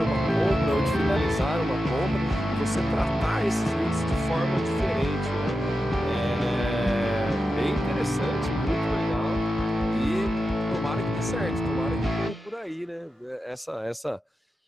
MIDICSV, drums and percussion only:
0, 0, Header, 1, 2, 480
1, 0, Start_track
1, 0, Tempo, 451807
1, 1496, Time_signature, 4, 2, 24, 8
1, 6304, Tempo, 455927
1, 14745, End_track
2, 0, Start_track
2, 0, Title_t, "Drums"
2, 47, Note_on_c, 9, 48, 82
2, 154, Note_off_c, 9, 48, 0
2, 175, Note_on_c, 9, 48, 68
2, 281, Note_off_c, 9, 48, 0
2, 304, Note_on_c, 9, 48, 91
2, 410, Note_off_c, 9, 48, 0
2, 426, Note_on_c, 9, 47, 76
2, 532, Note_off_c, 9, 47, 0
2, 536, Note_on_c, 9, 36, 121
2, 543, Note_on_c, 9, 47, 98
2, 642, Note_off_c, 9, 36, 0
2, 649, Note_off_c, 9, 47, 0
2, 656, Note_on_c, 9, 47, 84
2, 762, Note_off_c, 9, 47, 0
2, 782, Note_on_c, 9, 45, 105
2, 889, Note_off_c, 9, 45, 0
2, 900, Note_on_c, 9, 45, 87
2, 1006, Note_off_c, 9, 45, 0
2, 1007, Note_on_c, 9, 45, 118
2, 1113, Note_off_c, 9, 45, 0
2, 1123, Note_on_c, 9, 43, 102
2, 1230, Note_off_c, 9, 43, 0
2, 1252, Note_on_c, 9, 43, 115
2, 1358, Note_off_c, 9, 43, 0
2, 1365, Note_on_c, 9, 43, 95
2, 1472, Note_off_c, 9, 43, 0
2, 1476, Note_on_c, 9, 38, 115
2, 1477, Note_on_c, 9, 46, 60
2, 1491, Note_on_c, 9, 36, 108
2, 1582, Note_off_c, 9, 38, 0
2, 1583, Note_off_c, 9, 46, 0
2, 1597, Note_off_c, 9, 36, 0
2, 1968, Note_on_c, 9, 38, 115
2, 1969, Note_on_c, 9, 46, 60
2, 2074, Note_off_c, 9, 38, 0
2, 2075, Note_off_c, 9, 46, 0
2, 2450, Note_on_c, 9, 38, 104
2, 2451, Note_on_c, 9, 46, 58
2, 2455, Note_on_c, 9, 36, 118
2, 2556, Note_off_c, 9, 38, 0
2, 2557, Note_off_c, 9, 46, 0
2, 2561, Note_off_c, 9, 36, 0
2, 2928, Note_on_c, 9, 38, 109
2, 2929, Note_on_c, 9, 46, 57
2, 3035, Note_off_c, 9, 38, 0
2, 3036, Note_off_c, 9, 46, 0
2, 3176, Note_on_c, 9, 36, 84
2, 3282, Note_off_c, 9, 36, 0
2, 3422, Note_on_c, 9, 36, 111
2, 3425, Note_on_c, 9, 38, 111
2, 3426, Note_on_c, 9, 46, 53
2, 3528, Note_off_c, 9, 36, 0
2, 3532, Note_off_c, 9, 38, 0
2, 3533, Note_off_c, 9, 46, 0
2, 3892, Note_on_c, 9, 38, 120
2, 3893, Note_on_c, 9, 46, 57
2, 3998, Note_off_c, 9, 38, 0
2, 3999, Note_off_c, 9, 46, 0
2, 4368, Note_on_c, 9, 38, 106
2, 4370, Note_on_c, 9, 46, 54
2, 4380, Note_on_c, 9, 36, 106
2, 4475, Note_off_c, 9, 38, 0
2, 4476, Note_off_c, 9, 46, 0
2, 4486, Note_off_c, 9, 36, 0
2, 4855, Note_on_c, 9, 38, 106
2, 4856, Note_on_c, 9, 46, 56
2, 4961, Note_off_c, 9, 38, 0
2, 4962, Note_off_c, 9, 46, 0
2, 5102, Note_on_c, 9, 36, 81
2, 5208, Note_off_c, 9, 36, 0
2, 5337, Note_on_c, 9, 38, 111
2, 5338, Note_on_c, 9, 46, 59
2, 5342, Note_on_c, 9, 36, 109
2, 5443, Note_off_c, 9, 38, 0
2, 5444, Note_off_c, 9, 46, 0
2, 5448, Note_off_c, 9, 36, 0
2, 5814, Note_on_c, 9, 38, 105
2, 5815, Note_on_c, 9, 46, 65
2, 5920, Note_off_c, 9, 38, 0
2, 5921, Note_off_c, 9, 46, 0
2, 6287, Note_on_c, 9, 38, 112
2, 6288, Note_on_c, 9, 46, 55
2, 6308, Note_on_c, 9, 36, 111
2, 6392, Note_off_c, 9, 38, 0
2, 6393, Note_off_c, 9, 46, 0
2, 6413, Note_off_c, 9, 36, 0
2, 6792, Note_on_c, 9, 38, 112
2, 6793, Note_on_c, 9, 46, 55
2, 6897, Note_off_c, 9, 38, 0
2, 6898, Note_off_c, 9, 46, 0
2, 7038, Note_on_c, 9, 36, 87
2, 7143, Note_off_c, 9, 36, 0
2, 7281, Note_on_c, 9, 36, 102
2, 7289, Note_on_c, 9, 38, 108
2, 7290, Note_on_c, 9, 46, 52
2, 7387, Note_off_c, 9, 36, 0
2, 7394, Note_off_c, 9, 38, 0
2, 7396, Note_off_c, 9, 46, 0
2, 7750, Note_on_c, 9, 38, 108
2, 7751, Note_on_c, 9, 46, 58
2, 7855, Note_off_c, 9, 38, 0
2, 7856, Note_off_c, 9, 46, 0
2, 8229, Note_on_c, 9, 38, 102
2, 8230, Note_on_c, 9, 46, 52
2, 8232, Note_on_c, 9, 36, 100
2, 8334, Note_off_c, 9, 38, 0
2, 8335, Note_off_c, 9, 46, 0
2, 8338, Note_off_c, 9, 36, 0
2, 8708, Note_on_c, 9, 38, 60
2, 8813, Note_off_c, 9, 38, 0
2, 8833, Note_on_c, 9, 48, 66
2, 8938, Note_off_c, 9, 48, 0
2, 8950, Note_on_c, 9, 45, 83
2, 9055, Note_off_c, 9, 45, 0
2, 9062, Note_on_c, 9, 43, 72
2, 9168, Note_off_c, 9, 43, 0
2, 9181, Note_on_c, 9, 49, 78
2, 9187, Note_on_c, 9, 36, 104
2, 9286, Note_off_c, 9, 49, 0
2, 9292, Note_off_c, 9, 36, 0
2, 9424, Note_on_c, 9, 49, 41
2, 9427, Note_on_c, 9, 36, 65
2, 9529, Note_off_c, 9, 49, 0
2, 9533, Note_off_c, 9, 36, 0
2, 9539, Note_on_c, 9, 57, 42
2, 9644, Note_off_c, 9, 57, 0
2, 9659, Note_on_c, 9, 49, 44
2, 9667, Note_on_c, 9, 36, 63
2, 9764, Note_off_c, 9, 49, 0
2, 9772, Note_off_c, 9, 36, 0
2, 9777, Note_on_c, 9, 57, 39
2, 9882, Note_off_c, 9, 57, 0
2, 9893, Note_on_c, 9, 49, 40
2, 9906, Note_on_c, 9, 36, 58
2, 9998, Note_off_c, 9, 49, 0
2, 10010, Note_on_c, 9, 57, 44
2, 10011, Note_off_c, 9, 36, 0
2, 10116, Note_off_c, 9, 57, 0
2, 10142, Note_on_c, 9, 49, 44
2, 10146, Note_on_c, 9, 36, 65
2, 10247, Note_off_c, 9, 49, 0
2, 10252, Note_off_c, 9, 36, 0
2, 10255, Note_on_c, 9, 57, 45
2, 10360, Note_off_c, 9, 57, 0
2, 10383, Note_on_c, 9, 49, 45
2, 10386, Note_on_c, 9, 36, 60
2, 10488, Note_off_c, 9, 49, 0
2, 10492, Note_off_c, 9, 36, 0
2, 10507, Note_on_c, 9, 57, 49
2, 10612, Note_off_c, 9, 57, 0
2, 10624, Note_on_c, 9, 49, 49
2, 10628, Note_on_c, 9, 36, 61
2, 10729, Note_off_c, 9, 49, 0
2, 10733, Note_off_c, 9, 36, 0
2, 10744, Note_on_c, 9, 57, 49
2, 10850, Note_off_c, 9, 57, 0
2, 10854, Note_on_c, 9, 49, 52
2, 10865, Note_on_c, 9, 36, 60
2, 10960, Note_off_c, 9, 49, 0
2, 10970, Note_off_c, 9, 36, 0
2, 10972, Note_on_c, 9, 57, 48
2, 11077, Note_off_c, 9, 57, 0
2, 11093, Note_on_c, 9, 49, 50
2, 11104, Note_on_c, 9, 36, 63
2, 11199, Note_off_c, 9, 49, 0
2, 11209, Note_off_c, 9, 36, 0
2, 11223, Note_on_c, 9, 57, 46
2, 11328, Note_off_c, 9, 57, 0
2, 11353, Note_on_c, 9, 38, 87
2, 11458, Note_off_c, 9, 38, 0
2, 11468, Note_on_c, 9, 38, 82
2, 11574, Note_off_c, 9, 38, 0
2, 11601, Note_on_c, 9, 48, 94
2, 11707, Note_off_c, 9, 48, 0
2, 11719, Note_on_c, 9, 48, 84
2, 11824, Note_off_c, 9, 48, 0
2, 11828, Note_on_c, 9, 48, 89
2, 11933, Note_off_c, 9, 48, 0
2, 11941, Note_on_c, 9, 47, 90
2, 12046, Note_off_c, 9, 47, 0
2, 12064, Note_on_c, 9, 47, 92
2, 12169, Note_off_c, 9, 47, 0
2, 12189, Note_on_c, 9, 45, 88
2, 12294, Note_off_c, 9, 45, 0
2, 12318, Note_on_c, 9, 45, 92
2, 12423, Note_off_c, 9, 45, 0
2, 12428, Note_on_c, 9, 45, 93
2, 12533, Note_off_c, 9, 45, 0
2, 12562, Note_on_c, 9, 43, 106
2, 12667, Note_off_c, 9, 43, 0
2, 12678, Note_on_c, 9, 43, 105
2, 12729, Note_on_c, 9, 38, 91
2, 12730, Note_on_c, 9, 49, 108
2, 12735, Note_on_c, 9, 36, 102
2, 12783, Note_off_c, 9, 43, 0
2, 12834, Note_off_c, 9, 38, 0
2, 12836, Note_off_c, 9, 49, 0
2, 12841, Note_off_c, 9, 36, 0
2, 14745, End_track
0, 0, End_of_file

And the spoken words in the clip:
uma compra ou de finalizar uma compra e você tratar esses leads de forma diferente, né? É bem interessante, muito legal e tomara que dê certo, tomara que venha por aí, né? Essa essa